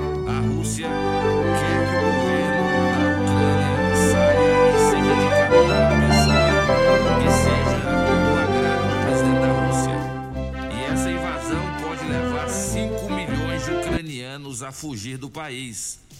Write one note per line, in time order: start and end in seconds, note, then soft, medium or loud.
0.00 0.11 D2 soft
0.00 0.12 D3 soft
0.00 0.08 A3 soft
0.00 0.60 F#4 medium
0.00 0.08 A4 soft
0.00 0.07 D5 soft
0.00 0.51 F#5 medium
0.22 0.73 A1 soft
0.22 0.73 A2 soft
0.41 0.49 A3 soft
0.41 0.49 A4 soft
0.41 0.48 D5 soft
0.62 0.69 A3 soft
0.62 0.70 A4 soft
0.62 0.68 D5 soft
0.83 1.97 G1 medium
0.83 1.97 G2 medium
0.83 1.44 B3 medium
0.83 1.39 B3 soft
0.83 1.44 D4 medium
0.83 1.38 G4 soft
0.83 1.39 G5 medium
0.83 1.44 G5 medium
0.83 1.39 D6 medium
1.03 1.21 G4 medium
1.03 1.22 G4 medium
1.03 1.21 G5 medium
1.22 1.28 A4 medium
1.22 1.43 A4 medium
1.22 1.42 A5 medium
1.41 3.17 C4 medium
1.41 2.00 C4 medium
1.41 2.02 E4 medium
1.41 2.01 E4 medium
1.41 1.82 G4 medium
1.41 1.81 G5 medium
1.41 2.00 A5 medium
1.41 3.19 A5 soft
1.41 2.01 C6 medium
1.80 2.00 C5 medium
1.80 2.01 C5 medium
1.80 2.01 C6 medium
2.00 3.18 F#1 medium
2.00 3.18 F#2 medium
2.00 2.58 C4 medium
2.00 4.34 D4 medium
2.00 2.59 D4 medium
2.00 2.09 A4 medium
2.00 2.08 A4 medium
2.00 2.58 A5 medium
2.00 2.21 A5 medium
2.00 2.58 D6 medium
2.20 2.38 F#4 medium
2.20 2.40 F#4 medium
2.20 2.40 F#5 medium
2.39 2.59 G4 medium
2.39 2.59 G5 medium
2.57 3.17 C4 medium
2.57 3.17 D4 medium
2.57 2.97 F#4 medium
2.57 2.98 F#4 medium
2.57 2.98 F#5 medium
2.57 3.17 A5 medium
2.57 3.17 D6 medium
2.98 3.17 D4 medium
2.98 3.18 D4 medium
2.98 3.06 D5 medium
3.17 3.75 G1 medium
3.17 3.75 G2 medium
3.17 3.77 B3 medium
3.17 3.75 B3 medium
3.17 3.74 D4 medium
3.17 3.78 G5 medium
3.17 3.75 G5 medium
3.17 3.75 D6 medium
3.37 3.55 A4 medium
3.37 3.42 B4 medium
3.37 3.45 A5 medium
3.41 3.59 A4 medium
3.57 3.76 B4 medium
3.57 3.77 B4 medium
3.57 3.64 B5 medium
3.75 4.34 F#1 medium
3.75 4.34 F#2 medium
3.75 4.33 C4 medium
3.75 4.34 C4 medium
3.75 4.33 D4 medium
3.75 4.14 A4 medium
3.75 4.15 A4 medium
3.75 4.34 A5 medium
3.75 4.14 A5 medium
3.75 4.35 A5 medium
3.75 4.33 D6 medium
4.14 4.34 D5 medium
4.14 4.34 D6 medium
4.33 5.50 G1 medium
4.33 5.50 G2 medium
4.33 4.91 B3 medium
4.33 5.48 B3 medium
4.33 4.91 D4 medium
4.33 5.48 D4 medium
4.33 4.72 B4 loud
4.33 4.72 B4 medium
4.33 5.48 G5 medium
4.33 4.92 G5 medium
4.33 4.72 B5 medium
4.33 4.91 D6 medium
4.72 4.94 A4 medium
4.72 4.92 A4 loud
4.72 4.92 A5 medium
4.92 5.49 B3 medium
4.92 5.49 D4 medium
4.92 5.12 G4 medium
4.92 5.13 G4 medium
4.92 5.11 G5 medium
4.92 5.50 G5 medium
4.92 5.50 D6 medium
5.11 5.33 B4 medium
5.11 5.31 B4 loud
5.11 5.31 B5 medium
5.31 5.49 D5 medium
5.31 5.40 D5 loud
5.31 5.38 D6 medium
5.49 6.64 D2 medium
5.49 5.68 F3 medium
5.49 5.60 G3 medium
5.49 5.60 D4 medium
5.49 5.68 F4 medium
5.49 5.56 B4 medium
5.49 5.60 B4 loud
5.49 5.58 F5 medium
5.49 5.69 F5 medium
5.49 5.69 B5 medium
5.49 5.69 D6 medium
5.69 5.89 G3 medium
5.69 5.79 G3 medium
5.69 5.79 D4 medium
5.69 5.89 G4 medium
5.69 5.90 E5 loud
5.69 5.77 E5 medium
5.69 5.78 F5 medium
5.69 5.90 G5 medium
5.69 5.90 B5 medium
5.69 5.77 E6 medium
5.89 6.09 F3 medium
5.89 5.99 G3 medium
5.89 5.98 D4 medium
5.89 6.09 F4 medium
5.89 6.09 D5 medium
5.89 6.10 D5 medium
5.89 5.98 F5 medium
5.89 6.09 F5 medium
5.89 5.97 D6 medium
5.89 6.09 D6 medium
6.08 6.29 G3 medium
6.08 6.18 G3 medium
6.08 6.17 D4 medium
6.08 6.29 G4 medium
6.08 6.18 F5 medium
6.08 6.19 F5 loud
6.08 6.16 F5 medium
6.08 6.29 G5 medium
6.08 6.29 B5 medium
6.08 6.28 F6 loud
6.28 6.46 F3 medium
6.28 6.38 G3 medium
6.28 6.38 D4 medium
6.28 6.47 F4 medium
6.28 6.50 E5 medium
6.28 6.49 E5 loud
6.28 6.37 F5 medium
6.28 6.48 F5 medium
6.28 6.48 D6 medium
6.28 6.48 E6 medium
6.48 6.67 G3 medium
6.48 6.57 G3 medium
6.48 6.57 D4 medium
6.48 6.68 G4 medium
6.48 6.70 D5 medium
6.48 6.59 D5 loud
6.48 6.58 F5 medium
6.48 6.67 G5 medium
6.48 6.68 B5 medium
6.48 6.68 D6 medium
6.67 7.86 E1 medium
6.67 7.86 E2 medium
6.67 6.86 E3 medium
6.67 6.77 G3 medium
6.67 6.77 C4 medium
6.67 6.86 E4 medium
6.67 7.06 C5 loud
6.67 7.06 C5 medium
6.67 6.86 E5 medium
6.67 6.77 E5 medium
6.67 7.06 C6 medium
6.67 6.86 C6 medium
6.87 6.96 G3 medium
6.87 7.07 G3 medium
6.87 6.96 C4 medium
6.87 7.07 G4 medium
6.87 6.96 E5 medium
6.87 7.07 G5 medium
6.87 7.07 E6 medium
7.06 7.26 E3 medium
7.06 7.16 G3 medium
7.06 7.15 C4 medium
7.06 7.26 E4 medium
7.06 7.29 B4 medium
7.06 7.16 B4 medium
7.06 7.15 E5 medium
7.06 7.26 E5 medium
7.06 7.14 B5 medium
7.06 7.26 C6 medium
7.25 7.35 G3 medium
7.25 7.46 G3 medium
7.25 7.35 C4 medium
7.25 7.46 G4 medium
7.25 7.65 C5 medium
7.25 7.66 C5 medium
7.25 7.35 E5 medium
7.25 7.45 G5 medium
7.25 7.65 C6 medium
7.25 7.46 E6 medium
7.45 7.65 E3 medium
7.45 7.55 G3 medium
7.45 7.55 C4 medium
7.45 7.65 E4 medium
7.45 7.54 E5 medium
7.45 7.64 E5 medium
7.45 7.64 C6 medium
7.65 7.75 G3 medium
7.65 7.86 G3 medium
7.65 7.75 C4 medium
7.65 7.86 G4 medium
7.65 7.74 E5 medium
7.65 7.86 G5 medium
7.65 7.86 E6 medium
7.85 8.43 F1 medium
7.85 8.43 F2 medium
7.85 8.42 F3 medium
7.85 8.42 A3 medium
7.85 8.43 D4 medium
7.85 8.49 D4 medium
7.85 8.42 F5 medium
7.85 8.42 D6 medium
8.06 8.15 G4 medium
8.06 8.13 G4 medium
8.06 8.14 G5 medium
8.26 8.46 A4 medium
8.26 8.33 A4 medium
8.26 8.46 A5 medium
8.46 9.08 G1 medium
8.46 9.08 G2 medium
8.46 9.10 F3 medium
8.46 9.08 B3 medium
8.46 9.10 B3 medium
8.46 8.86 G4 medium
8.46 9.07 G4 medium
8.46 8.88 G4 medium
8.46 9.07 F5 medium
8.46 9.07 G5 medium
8.46 8.87 G5 medium
8.46 9.07 D6 medium
8.87 9.08 D4 medium
8.87 9.10 D4 medium
8.87 9.08 D5 medium
9.07 10.12 C2 medium
9.07 10.12 C3 medium
9.07 10.12 E3 medium
9.07 9.69 C4 medium
9.07 10.12 C4 medium
9.07 9.67 C4 medium
9.07 10.10 G4 medium
9.07 9.70 C5 medium
9.07 9.71 C5 medium
9.07 10.13 E5 medium
9.07 10.10 G5 medium
9.07 10.13 C6 medium
9.71 9.81 C4 medium
9.92 10.01 D4 medium
10.13 10.32 C4 medium
10.33 10.83 C2 soft
10.33 10.83 C3 soft
10.33 10.52 G4 soft
10.33 10.53 C5 soft
10.33 10.52 E5 soft
10.53 10.71 C4 medium
10.53 10.73 G4 soft
10.53 10.73 C5 soft
10.53 10.72 E5 soft
10.73 10.92 D4 medium
10.73 10.93 G4 soft
10.73 10.93 C5 soft
10.73 10.92 E5 soft
10.92 11.43 C2 medium
10.92 11.42 C3 medium
10.92 11.32 C4 medium
10.92 11.12 G4 soft
10.92 11.12 C5 soft
10.92 11.12 E5 soft
11.13 11.31 G4 soft
11.13 11.32 C5 soft
11.13 11.32 E5 soft
11.31 11.52 E4 medium
11.31 11.52 G4 soft
11.31 11.52 C5 soft
11.31 11.52 E5 soft
11.52 12.02 D2 medium
11.52 11.92 D4 medium
11.52 11.71 G4 soft
11.52 11.71 B4 soft
11.52 11.71 F5 soft
11.72 11.92 G4 soft
11.72 11.91 B4 soft
11.72 11.90 F5 soft
11.91 12.11 C4 medium
11.91 12.11 G4 soft
11.91 12.11 B4 soft
11.91 12.11 F5 soft
12.11 12.61 E1 medium
12.11 12.61 E2 medium
12.11 12.50 B3 medium
12.11 12.31 G4 soft
12.11 12.31 C5 soft
12.11 12.29 E5 soft
12.30 12.50 G4 soft
12.30 12.50 C5 soft
12.30 12.50 E5 soft
12.49 12.70 G3 medium
12.49 12.70 G4 soft
12.49 12.70 C5 soft
12.49 12.70 E5 soft
12.70 13.19 A1 medium
12.70 13.20 A2 medium
12.70 12.90 A4 soft
12.70 12.90 C5 soft
12.70 12.89 E5 medium
12.89 12.97 A3 medium
12.89 13.09 A4 soft
12.89 13.09 C5 soft
12.89 13.09 E5 soft
13.09 13.17 D4 medium
13.09 13.28 A4 soft
13.09 13.29 C5 soft
13.09 13.28 E5 soft
13.29 13.78 A1 medium
13.29 13.78 A2 medium
13.29 13.67 C4 medium
13.29 13.48 A4 soft
13.29 13.47 C5 medium
13.29 13.47 E5 soft
13.48 13.68 A4 medium
13.48 13.67 C5 medium
13.48 13.67 E5 soft
13.68 13.88 F4 medium
13.68 13.88 A4 medium
13.68 13.88 C5 soft
13.68 13.86 E5 soft
13.87 13.98 B1 medium
13.87 13.98 B2 medium
13.87 13.98 E4 medium
13.87 13.98 G#4 medium
13.87 13.98 D5 medium
13.87 13.98 E5 soft